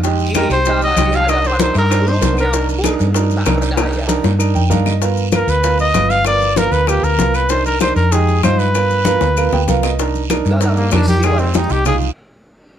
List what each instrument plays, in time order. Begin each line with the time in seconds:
Already playing: fingered electric bass F2
0.03 grand piano G#3 D#4 G4, high bongo, high conga, long guiro, maracas
0.20 high conga, maracas
0.34 grand piano G#3 D#4 G4, trumpet A#4, high bongo, high conga, short guiro, claves, maracas
0.49 fingered electric bass C2, trumpet C5, high bongo, high conga, short guiro, maracas
0.65 grand piano G#3 D#4 G4, high bongo, high conga, long guiro, maracas
0.81 trumpet D#5, high bongo, high conga, maracas
0.97 fingered electric bass C2, grand piano G#3 D#4 G4, high bongo, low bongo, high conga, short guiro, claves, maracas
1.12 trumpet F5, high bongo, short guiro, maracas
1.28 grand piano D4 D#4 A#4, trumpet D#5, high bongo, high conga, long guiro, claves, maracas
1.44 trumpet C5, high bongo, high conga, maracas
1.59 grand piano D4 D#4 A#4, trumpet C5, high bongo, high conga, short guiro, maracas
1.75 fingered electric bass G2, trumpet A#4, high bongo, high conga, short guiro, maracas
1.90 grand piano D4 D#4 C5, high bongo, high conga, long guiro, claves, maracas
2.07 trumpet C5, high conga, maracas
2.21 fingered electric bass C2, grand piano D4 D#4 A#4, high bongo, low bongo, high conga, short guiro, maracas
2.37 trumpet A#4, high bongo, high conga, short guiro, claves, maracas
2.52 grand piano D4 D#4 A#4, high bongo, high conga, long guiro, maracas
2.69 high conga, maracas
2.84 grand piano D4 D#4 A#4, high bongo, high conga, short guiro, claves, maracas
2.99 fingered electric bass G2, high bongo, high conga, short guiro, maracas
3.14 grand piano D4 D#4 A#4, high bongo, high conga, long guiro, maracas
3.30 high bongo, high conga, maracas
3.46 fingered electric bass C2, grand piano D4 D#4 A#4, high bongo, low bongo, high conga, short guiro, claves, maracas
3.62 high bongo, short guiro, maracas
3.77 grand piano D4 D#4 A#4, high bongo, high conga, long guiro, claves, maracas
3.93 high conga, maracas
4.08 grand piano D4 D#4 A#4, high conga, short guiro, maracas
4.24 fingered electric bass G2, high bongo, short guiro, maracas
4.38 grand piano D4 D#4 A#4, high conga, long guiro, claves, maracas
4.55 fingered electric bass F2, grand piano G5, high conga, maracas
4.70 fingered electric bass G2, grand piano D4 D#4 A#4 F5, low bongo, high conga, short guiro, maracas
4.85 grand piano D#5, low bongo, high conga, short guiro, claves, maracas
5.02 grand piano B3 F4 A#4, high bongo, high conga, long guiro, maracas
5.17 high conga, maracas
5.32 grand piano B3 F4 A#4, trumpet A#4, high bongo, high conga, short guiro, claves, maracas
5.47 fingered electric bass D2, trumpet B4, high bongo, high conga, short guiro, maracas
5.63 grand piano B3 F4 A#4, high bongo, high conga, long guiro, maracas
5.79 trumpet D#5, high bongo, high conga, maracas
5.94 fingered electric bass G1, grand piano B3 F4 B4, high bongo, low bongo, high conga, short guiro, claves, maracas
6.10 trumpet F5, high bongo, short guiro, maracas
6.25 grand piano B3 F4 A#4, trumpet D5, high bongo, high conga, long guiro, claves, maracas
6.40 high bongo, high conga, maracas
6.56 grand piano B3 F4 A#4, trumpet A#4, high bongo, high conga, short guiro, maracas
6.71 fingered electric bass D2, trumpet B4, high bongo, high conga, short guiro, maracas
6.87 grand piano B3 F4 A#4, trumpet G4, high bongo, high conga, long guiro, claves, maracas
7.02 fingered electric bass D2, trumpet A#4, high conga, maracas
7.18 fingered electric bass C2, grand piano B3 F4 A#4, high bongo, low bongo, high conga, short guiro, maracas
7.34 trumpet B4, high bongo, high conga, short guiro, claves, maracas
7.49 grand piano D4 D#4 A#4, trumpet C5, high bongo, high conga, long guiro, maracas
7.66 trumpet A#4, high conga, maracas
7.80 grand piano D4 D#4 A#4, trumpet C5, high bongo, high conga, short guiro, claves, maracas
7.96 fingered electric bass F2, trumpet A#4, high bongo, high conga, short guiro, maracas
8.12 grand piano G#3 D#4 G4, trumpet G#4, high bongo, high conga, long guiro, maracas
8.28 high bongo, high conga, maracas
8.43 fingered electric bass G2, grand piano G#3 D#4 F4, trumpet C5, high bongo, low bongo, high conga, short guiro, claves, maracas
8.59 trumpet B4, high bongo, short guiro, maracas
8.74 grand piano B3 F4 A#4, high bongo, high conga, long guiro, claves, maracas
8.90 high bongo, high conga, maracas
9.05 grand piano B3 F4 A#4, high bongo, high conga, short guiro, maracas
9.21 fingered electric bass D2, high bongo, short guiro, maracas
9.37 grand piano B3 F4 A#4, high conga, long guiro, claves, maracas
9.52 fingered electric bass D2, grand piano G5, low bongo, high conga, maracas
9.68 fingered electric bass C2, grand piano B3 F4 A#4 F5, low bongo, high conga, short guiro, maracas
9.83 grand piano D#5, low bongo, short guiro, claves, maracas
9.99 grand piano D4 D#4 A#4, high bongo, high conga, long guiro, maracas
10.15 high conga, maracas
10.30 grand piano D4 D#4 A#4, high bongo, high conga, short guiro, claves, maracas
10.45 fingered electric bass G2, high bongo, high conga, short guiro, maracas
10.60 grand piano D4 D#4 A#4, high bongo, high conga, long guiro, maracas
10.77 trumpet A#3, high bongo, high conga, maracas
10.91 fingered electric bass F2, trumpet D4, grand piano D4 D#4 A#4, high bongo, low bongo, high conga, short guiro, claves, maracas
11.08 trumpet G4, high bongo, high conga, short guiro, maracas
11.23 grand piano G#3 D#4 G4, trumpet G#4, high bongo, high conga, long guiro, claves, maracas
11.39 trumpet C4, high bongo, high conga, maracas
11.54 grand piano G#3 D#4 G4, trumpet D#4, high bongo, high conga, short guiro, maracas
11.69 fingered electric bass C2, trumpet G4, high bongo, high conga, short guiro, maracas
11.85 grand piano G#3 D#4 F4, trumpet G#4, high bongo, high conga, low conga, long guiro, claves, maracas
12.01 high conga, maracas